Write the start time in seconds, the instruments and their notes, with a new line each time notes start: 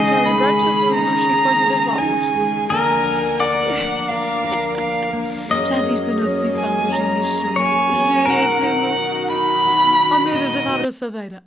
Already playing: steel-string acoustic guitar C#3 G#3 D#4 G#4, string section D#3 G#3 C#4 G#4, pedal steel guitar G#4, violin D#5
0.25 steel-string acoustic guitar D#4, violin B5
0.63 steel-string acoustic guitar G#4
0.94 steel-string acoustic guitar D#4, violin A#5
1.32 steel-string acoustic guitar G#4
1.66 steel-string acoustic guitar G#4
1.98 steel-string acoustic guitar D#4, violin G#5
2.35 steel-string acoustic guitar G#3
2.69 string section D2 F3 A#3 D4 A#4, steel-string acoustic guitar D3 A#3 D4 A#4, pedal steel guitar A#4, violin G#5
3.05 steel-string acoustic guitar D4
3.39 steel-string acoustic guitar A#4, pedal steel guitar D5, violin F#5
3.75 steel-string acoustic guitar D4
4.08 steel-string acoustic guitar A#4, violin F5
4.44 steel-string acoustic guitar A#4
4.78 steel-string acoustic guitar D4, violin F5
5.13 steel-string acoustic guitar A#3
5.48 steel-string acoustic guitar F#2 F#3 A#3 C#4 G#4, string section F#3 C#4 G#4, pedal steel guitar D#5
5.84 steel-string acoustic guitar A#3
6.21 steel-string acoustic guitar C#4
6.55 steel-string acoustic guitar A#3, violin G#5
6.89 steel-string acoustic guitar C#4, violin A#5
7.24 steel-string acoustic guitar G#4
7.56 steel-string acoustic guitar A#3, pedal steel guitar C#5
7.62 violin G#5
7.93 steel-string acoustic guitar F#3
8.25 steel-string acoustic guitar B2, string section D#3 D#4 F#4, pedal steel guitar A#4
8.29 violin F#5
8.62 steel-string acoustic guitar D#4, violin F#5
8.96 steel-string acoustic guitar F#4
9.30 steel-string acoustic guitar D#4, violin B5
9.65 steel-string acoustic guitar F#4
10.33 steel-string acoustic guitar A#2, violin D#5
10.67 steel-string acoustic guitar B2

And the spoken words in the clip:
Carrie Bradshaw dos, dos chifões e das válvulas. Já viste o novo sifão do Jimmy Choo? Giríssimo! Oh meu Deus, esta abraçadeira!